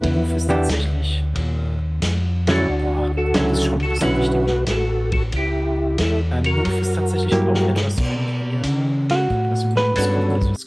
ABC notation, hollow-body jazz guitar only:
X:1
M:4/4
L:1/8
Q:"Swing" 1/4=91
K:Bm
V:1 name="Hollow-body jazz guitar"
z [E,B,DG] z4 z [D,F,CE] | z2 [D,F,CE] z [D,F,CE] z3 | z6 [F,^A,EG] z | z3 F2 B3 |]